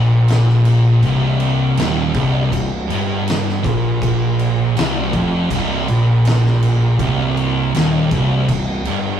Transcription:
0.00 1.00 A#1 loud
0.00 1.03 A#2 medium
0.28 snare loud
0.28 crash medium
0.49 snare soft
0.65 crash medium
1.03 1.74 C1 loud
1.03 1.77 C2 loud
1.03 kick loud
1.03 crash medium
1.40 crash medium
1.77 2.13 D#1 loud
1.77 2.14 D#2 loud
1.77 snare loud
1.77 crash medium
2.14 2.50 C1 medium
2.14 2.51 C2 loud
2.14 kick loud
2.14 crash medium
2.52 2.87 C1 medium
2.52 2.82 C2 medium
2.52 kick medium
2.52 crash medium
2.90 3.61 G1 loud
2.90 3.63 G2 loud
2.90 crash medium
3.28 snare loud
3.28 crash medium
3.49 snare soft
3.64 4.72 A#1 loud
3.64 4.75 A#2 loud
3.64 kick loud
3.64 crash medium
4.02 kick loud
4.02 crash medium
4.39 crash medium
4.75 5.11 C1 medium
4.75 5.12 C2 loud
4.75 snare loud
4.75 crash medium
5.13 5.48 F1 medium
5.13 5.50 F2 loud
5.13 kick loud
5.13 crash medium
5.50 5.86 C1 loud
5.50 5.87 C2 loud
5.50 kick loud
5.50 crash medium
5.88 6.96 A#1 loud
5.88 6.99 A#2 loud
5.88 crash medium
6.25 snare loud
6.25 crash medium
6.46 snare soft
6.63 crash medium
6.99 7.70 C1 loud
6.99 7.73 C2 loud
6.99 kick loud
6.99 crash medium
7.37 crash medium
7.74 8.09 D#1 medium
7.74 8.10 D#2 loud
7.74 snare loud
7.74 crash medium
8.11 8.46 C1 medium
8.11 8.48 C2 loud
8.11 kick loud
8.11 crash medium
8.48 8.83 C1 medium
8.48 8.79 C2 medium
8.48 kick medium
8.48 crash medium
8.85 9.19 G1 loud
8.85 9.19 G2 loud
8.85 crash medium

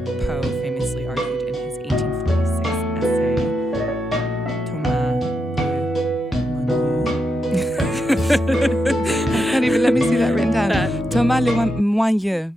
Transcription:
0.00 0.54 F#2 medium
0.00 1.85 B2 medium
0.00 1.86 C#4 medium
0.00 1.53 F#4 soft
0.05 0.41 B4 medium
0.05 closed hi-hat soft
0.42 0.78 B4 medium
0.42 kick medium
0.42 closed hi-hat medium
0.79 1.15 B1 medium
0.79 1.15 B4 medium
0.79 closed hi-hat soft
1.15 1.77 G#1 medium
1.15 1.85 B4 medium
1.15 cross-stick medium
1.15 closed hi-hat medium
1.53 3.38 F#4 medium
1.53 closed hi-hat soft
1.89 2.21 A1 medium
1.89 4.84 A2 medium
1.89 3.01 F#4 medium
1.89 2.25 D#5 medium
1.89 kick medium
1.89 closed hi-hat medium
2.25 3.48 E2 medium
2.25 4.80 A3 medium
2.25 2.66 C#5 medium
2.25 closed hi-hat soft
2.64 4.47 C#4 medium
2.64 3.02 A4 medium
2.64 cross-stick medium
2.64 closed hi-hat medium
3.01 4.44 E4 medium
3.01 4.44 F#4 medium
3.01 3.74 A4 medium
3.01 3.77 B4 medium
3.01 closed hi-hat soft
3.37 4.11 F#4 medium
3.37 kick medium
3.37 closed hi-hat medium
3.73 4.10 A1 medium
3.73 4.80 A4 medium
3.73 3.81 C#5 medium
3.73 closed hi-hat soft
3.80 3.87 D#5 medium
3.88 4.11 C#5 medium
4.10 4.71 A#1 medium
4.10 4.80 F#4 medium
4.10 4.49 D#5 medium
4.10 cross-stick medium
4.10 closed hi-hat medium
4.46 4.80 C#4 medium
4.46 4.85 E5 medium
4.46 closed hi-hat soft
4.84 5.15 B1 medium
4.84 5.21 B2 medium
4.84 5.58 B4 medium
4.84 5.56 F#5 medium
4.84 kick medium
4.84 closed hi-hat medium
5.21 6.12 F#2 medium
5.21 6.27 E3 medium
5.21 closed hi-hat medium
5.57 6.28 E4 medium
5.57 6.66 B4 medium
5.57 6.72 F#5 medium
5.57 kick medium
5.57 cross-stick medium
5.57 closed hi-hat medium
5.95 6.28 B4 medium
5.95 closed hi-hat medium
6.32 6.62 B1 medium
6.32 6.69 B2 medium
6.32 kick medium
6.32 closed hi-hat medium
6.67 7.05 B1 medium
6.67 7.74 D#3 medium
6.67 7.76 D#4 medium
6.67 7.76 F#4 medium
6.67 7.38 B4 medium
6.67 closed hi-hat soft
7.05 7.66 E2 medium
7.05 7.75 D#4 soft
7.05 cross-stick medium
7.05 closed hi-hat medium
7.43 7.75 B4 medium
7.43 closed hi-hat soft
7.78 8.10 A1 medium
7.78 10.75 A2 medium
7.78 8.53 E4 medium
7.78 9.07 A4 medium
7.78 8.55 C#5 medium
7.78 kick medium
7.78 closed hi-hat medium
8.16 9.38 E2 medium
8.16 10.70 A3 medium
8.16 closed hi-hat soft
8.53 10.38 C#4 soft
8.53 9.09 E4 medium
8.53 9.10 B4 medium
8.53 cross-stick medium
8.53 closed hi-hat medium
8.90 9.64 A4 medium
8.90 closed hi-hat soft
9.09 10.53 C#4 medium
9.09 9.65 E4 medium
9.09 9.66 A4 medium
9.27 10.01 E4 medium
9.27 kick medium
9.27 closed hi-hat medium
9.63 10.01 A1 medium
9.63 10.38 E4 medium
9.63 10.34 B4 medium
9.63 closed hi-hat soft
10.00 10.62 D#2 medium
10.00 10.71 E4 soft
10.00 cross-stick medium
10.00 closed hi-hat medium
10.37 10.71 C#4 medium
10.37 11.81 E4 medium
10.37 11.81 G#4 medium
10.37 11.08 C#5 medium
10.37 closed hi-hat soft
10.73 11.05 G#1 medium
10.73 11.81 G#2 medium
10.73 kick medium
10.73 closed hi-hat medium
11.11 11.81 B1 medium
11.11 11.81 E3 medium
11.11 closed hi-hat soft
11.47 11.81 G#3 medium
11.47 cross-stick medium
11.47 closed hi-hat medium

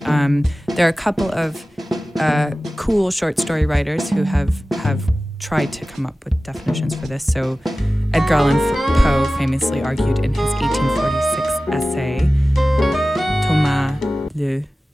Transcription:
0.08 mid tom medium
0.44 kick medium
0.44 hi-hat pedal medium
0.68 snare loud
1.18 snare loud
1.41 snare soft
1.54 snare soft
1.54 hi-hat pedal medium
1.78 snare medium
1.91 snare loud
2.15 snare medium
2.28 mid tom medium
2.52 mid tom soft
2.64 snare medium
2.64 hi-hat pedal medium
2.88 snare soft
3.38 snare loud
3.61 kick medium
3.75 kick medium
3.75 hi-hat pedal medium
3.98 snare loud
4.12 high tom medium
4.35 kick medium
4.48 kick medium
4.71 snare loud
4.84 floor tom loud
4.84 hi-hat pedal medium
5.08 kick medium
5.58 snare loud
5.82 snare soft
5.94 hi-hat pedal medium
6.31 kick medium
6.55 snare soft
6.68 mid tom loud
6.91 snare medium
7.04 hi-hat pedal medium
7.28 kick medium
7.42 snare soft
7.66 snare loud
7.78 8.71 G#1 medium
7.78 ride medium
8.14 8.37 F#3 medium
8.14 8.38 F#4 medium
8.14 hi-hat pedal medium
8.14 ride medium
8.38 8.50 G#3 medium
8.38 8.54 G#4 medium
8.38 snare medium
8.49 8.72 G#3 medium
8.49 8.72 A#3 medium
8.49 8.72 C#4 soft
8.49 8.72 F#4 medium
8.49 8.73 A#4 medium
8.49 8.75 A#4 medium
8.49 hi-hat pedal medium
8.49 ride medium
8.73 9.43 C#4 medium
8.73 9.45 C#5 medium
8.73 muted upright bass stroke soft
8.73 ride soft
8.87 9.94 D#2 medium
8.87 9.09 A#3 medium
8.87 9.09 D#4 medium
8.87 9.09 G#4 medium
8.87 9.10 C5 medium
8.87 ride medium
9.24 hi-hat pedal medium
9.24 ride medium
9.48 ride soft
9.61 9.83 A#3 medium
9.61 9.83 D#4 medium
9.61 9.83 G#4 medium
9.61 9.83 C5 medium
9.61 hi-hat pedal medium
9.61 ride medium
9.84 ride soft
9.97 11.04 G#1 medium
9.97 10.19 G#3 medium
9.97 10.20 C#4 medium
9.97 10.20 F#4 medium
9.97 10.20 A#4 medium
9.97 ride medium
10.35 10.57 G#3 medium
10.35 10.58 G#4 medium
10.35 hi-hat pedal medium
10.35 ride medium
10.58 10.75 A#3 medium
10.58 10.77 A#4 medium
10.58 ride soft
10.70 10.92 A#3 medium
10.70 10.92 D#4 soft
10.70 10.93 G#4 soft
10.70 10.93 C5 medium
10.70 hi-hat pedal medium
10.70 ride medium
10.74 10.98 C4 medium
10.74 10.99 C5 medium
10.95 11.69 D#4 medium
10.95 11.70 D#5 medium
10.95 snare medium
10.95 ride medium
11.07 12.14 D#2 medium
11.32 snare soft
11.44 hi-hat pedal soft
11.44 ride medium
11.67 12.15 F#3 medium
11.67 12.15 C4 medium
11.67 12.16 F4 medium
11.67 12.16 G#4 medium
11.82 ride soft
12.18 12.88 C#2 medium
12.18 ride medium
12.56 12.78 C4 medium
12.56 12.78 C5 medium
12.56 hi-hat pedal soft
12.56 ride medium
12.78 12.90 G#3 medium
12.78 12.91 C#4 medium
12.78 12.92 C#4 medium
12.78 12.91 F#4 medium
12.78 12.91 A#4 medium
12.78 ride soft
12.82 12.93 C#5 medium
12.91 13.26 D#2 medium
12.91 13.18 D#4 medium
12.91 13.19 D#5 medium
12.91 hi-hat pedal medium
12.91 ride medium
13.15 13.89 F#4 medium
13.15 13.90 F#5 loud
13.15 snare medium
13.15 ride medium
13.28 14.21 G#1 medium
13.65 hi-hat pedal medium
13.65 ride medium
13.88 ride soft
14.01 14.29 G#3 medium
14.01 14.29 C#4 medium
14.01 14.29 F#4 soft
14.01 14.29 A#4 medium
14.01 ride medium
14.25 muted upright bass stroke soft

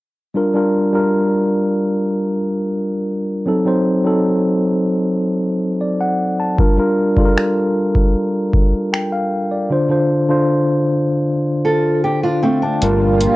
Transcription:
0.34 0.52 G3 medium
0.34 0.52 D4 medium
0.34 0.53 F4 medium
0.34 0.53 A#4 medium
0.54 0.89 G3 medium
0.54 0.89 D4 medium
0.54 0.90 F4 medium
0.54 0.90 A#4 medium
0.93 2.31 G3 medium
0.93 2.32 D4 medium
0.93 2.32 F4 medium
0.93 2.33 A#4 medium
3.46 3.64 F#3 medium
3.46 3.64 C4 medium
3.46 3.64 D#4 medium
3.46 3.65 A4 medium
3.65 4.00 F#3 medium
3.65 4.01 C4 medium
3.65 4.01 D#4 medium
3.65 4.02 C5 medium
4.04 5.43 F#3 medium
4.04 5.44 C4 medium
4.04 5.44 D#4 medium
4.04 5.44 A4 medium
5.81 5.99 D5 medium
6.01 6.37 F#5 medium
6.40 6.76 A5 medium
6.57 6.75 G3 medium
6.57 6.76 D4 medium
6.57 6.76 F4 medium
6.57 6.76 A#4 medium
6.57 kick loud
6.77 7.12 G3 medium
6.77 7.13 D4 medium
6.77 7.13 F4 medium
6.77 7.13 A#4 medium
7.16 8.55 G3 medium
7.16 8.55 D4 medium
7.16 8.56 F4 medium
7.16 7.24 A4 medium
7.16 kick medium
7.25 8.59 A#4 medium
7.38 finger snap loud
7.95 kick medium
8.53 kick medium
8.93 9.11 G5 medium
8.93 finger snap loud
9.12 9.49 F5 medium
9.51 9.88 D5 medium
9.70 9.87 D3 medium
9.70 9.88 D4 medium
9.70 9.88 F4 medium
9.70 9.89 C5 medium
9.89 10.24 D3 medium
9.89 10.24 D4 medium
9.89 10.25 F4 medium
9.89 10.25 C5 medium
10.28 11.67 D3 medium
10.28 11.67 D4 medium
10.28 11.68 F4 medium
10.28 11.68 C5 medium
11.65 12.02 F4 medium
11.65 12.02 A4 medium
12.04 12.22 G4 medium
12.23 12.42 D4 medium
12.23 12.42 F4 medium
12.23 12.42 F5 medium
12.43 12.62 A3 medium
12.43 12.61 C4 medium
12.43 12.62 G5 medium
12.62 12.99 D4 medium
12.62 13.00 A5 medium
12.81 13.26 G1 loud
12.81 13.33 G3 medium
12.81 13.35 G3 medium
12.81 13.35 A#3 medium
12.81 13.34 D4 medium
12.81 13.35 F4 medium
12.81 13.34 F4 medium
12.81 13.35 A#4 medium
12.81 closed hi-hat medium
13.21 closed hi-hat medium

